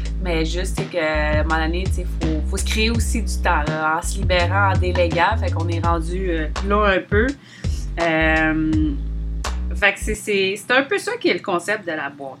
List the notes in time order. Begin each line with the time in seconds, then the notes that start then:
Already playing: A1
0.05 closed hi-hat
0.77 snare, closed hi-hat
1.14 B1
1.33 kick
1.50 closed hi-hat
1.86 A1, kick, closed hi-hat
2.21 C2, snare, closed hi-hat
2.58 C2, closed hi-hat
2.94 B1, kick, closed hi-hat
3.67 snare, closed hi-hat
4.04 A1
4.22 kick
4.39 G2, closed hi-hat
4.75 E2, kick, closed hi-hat
4.95 cross-stick
5.11 E2, snare, closed hi-hat
5.32 E2
5.48 G2, closed hi-hat
5.60 closed hi-hat
5.72 closed hi-hat
5.84 A1, kick, closed hi-hat
6.56 B1, clap, closed hi-hat
7.12 A1, kick
7.29 closed hi-hat
7.64 G1, kick, closed hi-hat
8.00 clap, closed hi-hat
8.21 B1
8.36 E1, closed hi-hat
8.73 A1, kick, closed hi-hat
9.45 B1, clap, closed hi-hat
10.02 A1